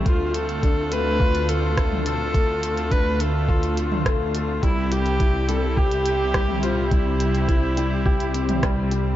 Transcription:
<<
  \new Staff \with { instrumentName = "Viola" } { \time 4/4 \key d \dorian \tempo 4 = 105 f'8 a'4 b'4 a'4 a'8~ | a'4 b'8 a'4. r4 | e'8 g'4 a'8 g'4. f'8 | e'2.~ e'8 r8 | }
  \new Staff \with { instrumentName = "String quartet" } { \time 4/4 \key d \dorian <d a c' f'>1~ | <d a c' f'>1 | <c c' e' g'>1~ | <c c' e' g'>1 | }
  \new Staff \with { instrumentName = "Felt piano" } { \time 4/4 \key d \dorian a8 r8 d'8 a8 f'8 r8 a8 a'8 | a8 r8 d'8 a8 f'8 r8 a8 a'8 | g8 r8 e'8 g8 g'8 r8 g8 c''8 | g8 r8 e'8 g8 g'8 c'8 g8 g8 | }
  \new Staff \with { instrumentName = "Detuned saw bass" } { \clef bass \time 4/4 \key d \dorian d,1~ | d,1 | c,1~ | c,1 | }
  \new DrumStaff \with { instrumentName = "Drums" } \drummode { \time 4/4 <hh bd>8 hh16 hh16 <hh bd>8 hh8 bd16 hh16 hh8 <hh bd ss>16 toml16 hh8 | <hh bd>8 hh16 hh16 <hh bd>8 hh8 bd16 hh16 hh16 toml16 <hh bd ss>8 hh8 | <hh bd>8 hh16 hh16 <hh bd>8 hh8 bd16 hh16 hh8 <hh bd ss>16 toml16 hh8 | <hh bd>8 hh16 hh16 <hh bd>8 hh8 bd16 hh16 hh16 <hh toml>16 <hh bd ss>8 hh8 | }
>>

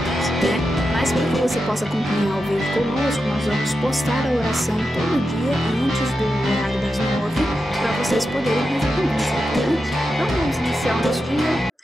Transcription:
<<
  \new Staff \with { instrumentName = "Overdriven electric guitar" } { \time 4/4 \key e \minor \tempo 4 = 164 <e' e''>4 <e' e''>8 <d' d''>8 <e' e''>4. r8 | r4 <fis' fis''>8 <g' g''>4. <e' e''>8 <d' d''>8~ | <d' d''>8 <c' c''>4 <b b'>8 <a a'>4. r8 | r4 <e' e''>8 <d' d''>4. <fis' fis''>8 <g' g''>8~ |
<g' g''>8 <a' a''>4 <b' b''>8 <c'' c'''>4. r8 | r4 <a' a''>8 <b' b''>4. <g' g''>8 <fis' fis''>8 | r4 <a' a''>8 <b' b''>4. <a' a''>8 <fis' fis''>8 | r4 <fis' fis''>8 <g' g''>4. <e' e''>8 <e' e''>8 | }
  \new Staff \with { instrumentName = "Distorted electric guitar" } { \clef bass \time 4/4 \key e \minor <e, b, e>2.~ <e, b, e>8 r8 | <g, d g>8 r4 <g, d g>8 r4 <g, d g>8 r8 | <d a d'>8 r4 <d a d'>8 r4 <d a d'>8 r8 | <e, b, e>8 r4 <e, b, e>8 r4 <e, b, e>8 r8 |
<c g c'>8 r4 <c g c'>8 r4 <c g c'>8 r8 | <g, d g>8 r4 <g, d g>8 r4 <g, d g>8 r8 | <d a d'>8 r4 <d a d'>8 r4 <d a d'>8 r8 | <e, b, e>8 r4 <e, b, e>8 r4 <e, b, e>8 r8 | }
  \new Staff \with { instrumentName = "Distorted electric guitar" } { \clef bass \time 4/4 \key e \minor <e, b, e>2.~ <e, b, e>8 r8 | <g, d g>8 r4 <g, d g>8 r4 <g, d g>8 r8 | <d a d'>8 r4 <d a d'>8 r4 <d a d'>8 r8 | <e, b, e>8 r4 <e, b, e>8 r4 <e, b, e>8 r8 |
<c g c'>8 r4 <c g c'>8 r4 <c g c'>8 r8 | <g, d g>8 r4 <g, d g>8 r4 <g, d g>8 r8 | <d a d'>8 r4 <d a d'>8 r4 <d a d'>8 r8 | <e, b, e>8 r4 <e, b, e>8 r4 <e, b, e>8 r8 | }
  \new Staff \with { instrumentName = "Distorted electric guitar" } { \clef bass \time 4/4 \key e \minor <e, b, e>4 <e, b, e>2~ <e, b, e>8 r8 | <g, d g>1 | <d a d'>1 | <e, b, e>1 |
<c g c'>1 | <g, d g>1 | <d a d'>1 | <e, b, e>1 | }
  \new Staff \with { instrumentName = "Picked electric bass" } { \clef bass \time 4/4 \key e \minor e,,8 e,,8 e,,8 e,,8 e,,8 e,,8 e,,4 | g,,8 g,,8 g,,8 g,,8 g,,8 g,,8 g,,8 g,,8 | d,8 d,8 d,8 d,8 d,8 d,8 d,8 d,8 | e,,8 e,,8 e,,8 e,,8 e,,8 e,,8 e,,8 e,,8 |
c,8 c,8 c,8 c,8 c,8 c,8 c,8 a,,8 | g,,8 g,,8 g,,8 g,,8 g,,8 g,,8 g,,8 g,,8 | d,8 d,8 d,8 d,8 d,8 d,8 d,8 d,8 | e,,8 e,,8 e,,8 e,,8 e,,8 e,,8 e,,8 b,,8 | }
  \new DrumStaff \with { instrumentName = "Drums" } \drummode { \time 4/4 cymc4 <cymc sn>8 bd8 <cymc bd>4 sn8 sn8 | r4 r4 r4 r4 | r4 r4 r4 r4 | r4 r4 r4 r4 |
r4 r4 r4 r4 | <cymc bd>4 cymc4 <cymc sn>4 cymc4 | <cymc bd>4 cymc4 <cymc sn>4 cymc4 | <cymc bd>4 cymc4 <cymc sn>4 cymc4 | }
>>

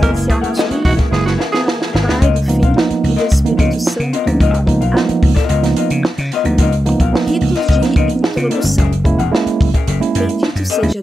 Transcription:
<<
  \new Staff \with { instrumentName = "Hollow-body jazz guitar" } { \time 4/4 \key ges \major \tempo 4 = 110 <des' aes' bes' fes''>16 r8 <des' aes' bes' ges''>16 <des' aes' bes' fes''>16 r8 <des' aes' bes' fes''>16 r8 <des' aes' bes' fes''>16 r8. <des' aes' bes' fes''>16 <des' aes' bes' fes''>16 | <ces' f' bes' ees''>16 r8 <ces' f' bes' f''>16 r8. <ces' f' bes' ees''>16 r8 <ces' f' bes' ees''>16 r8. <ces' f' bes' ees''>16 r16 | <ces' f' bes' ees''>16 r8 <ces' f' bes' f''>16 r8. <ces' f' bes' ees''>16 <ces' f' bes' ees''>16 r16 <ces' f' bes' ees''>16 r8. <ces' f' bes' ees''>16 r16 | <ces' f' bes' ees''>16 r8 <ces' f' bes' f''>16 r8. <ces' f' bes' ees''>16 <ces' f' bes' ees''>16 r16 <ces' f' bes' ees''>16 r8. <ces' f' bes' ees''>16 r16 |
<des' aes' bes' fes''>16 r8 <des' aes' bes' ges''>16 r8. <des' aes' bes' fes''>16 <des' aes' bes' fes''>16 r16 <des' aes' bes' fes''>16 r8. <des' aes' bes' fes''>16 r16 | }
  \new Staff \with { instrumentName = "Tenor saxophone" } { \time 4/4 \key ges \major bes'16 r16 aes'16 r8 ges'16 ges'16 r16 aes'16 ges'16 r16 aes'16 r4 | r1 | r1 | r1 |
r1 | }
  \new Staff \with { instrumentName = "Tine electric piano" } { \time 4/4 \key ges \major << { aes''16 r2. r8. | r8 <f bes ces' ees'>16 r16 <f bes ces' ees'>8. r8 <ees f bes ces' ees'>8. r8. <f bes ces' ees'>16~ | <f bes ces' ees'>16 r16 <f bes ces' ees'>16 r16 <f bes ces' ees'>8. r8 <f bes ces' ees'>8. r8. <f bes ces' ees'>16~ | <f bes ces' ees'>16 r16 <f bes ces' ees'>16 r16 <f bes ces' ees'>8. r8 <f bes ces' ees'>8. <ees' aes'>16 <ces' f'>16 <bes ees'>16 <aes des'>16~ |
<aes des'>16 r16 <aes bes des' fes'>16 r16 <aes bes des' fes'>8. r8 <aes bes des' fes'>8. r8. <aes bes des' fes'>16 | } \\ { <aes bes fes'>2 <aes bes fes'>8 r4. | r1 | r1 | r1 |
r1 | } >> }
  \new Staff \with { instrumentName = "Tonewheel organ" } { \time 4/4 \key ges \major <fes bes aes'>1 | r1 | r1 | r1 |
r1 | }
  \new Staff \with { instrumentName = "Slap bass" } { \clef bass \time 4/4 \key ges \major ges,,8 r4 fes,,16 r16 ges,,8 r4 aes,,16 d,16 | des,8. ces,16 r8 des,16 r16 des,16 r16 des16 r8 des16 r16 d,16 | des,8. ces,16 r8 des,16 r16 des,8 r16 des16 r16 des16 r16 d,16 | des,8. ces,16 r8 des,16 r16 des,16 r16 des16 r8 des16 r16 g,,16 |
ges,,8. fes,,16 r8 ges,,16 r16 ges,,16 r16 ges,16 r8 ges,16 r16 d,16 | }
  \new DrumStaff \with { instrumentName = "Drums" } \drummode { \time 4/4 <hh bd>16 hh16 <hh bd>16 hh16 sn16 hh16 <hho bd>16 <hh bd sn>16 sn16 sn16 sn16 sn16 sn16 sn16 sn16 sn16 | <hh bd>16 hh16 hh16 <hh bd>16 sn16 hh16 hho16 <hh sn>16 <hh bd>16 hh16 <hh bd>16 hh16 sn16 hh16 hh16 hh16 | <hh bd>16 hh16 <hh bd>16 hh16 sn16 hh16 <hho bd>16 <hh bd sn>16 hh16 <hh sn>16 hh16 hh16 sn16 hh16 hh16 hh16 | <hh bd>16 hh16 hh16 <hh bd>16 sn16 hh16 hho16 <hh sn>16 <hh bd>16 <hh sn>16 <hh bd>16 hh16 sn16 hh16 hh16 hh16 |
<hh bd>16 hh16 <hh bd>16 hh16 sn16 hh16 <hho bd>16 <hh bd>16 hh16 hh16 hh16 hh16 sn16 hh16 hh16 hh16 | }
>>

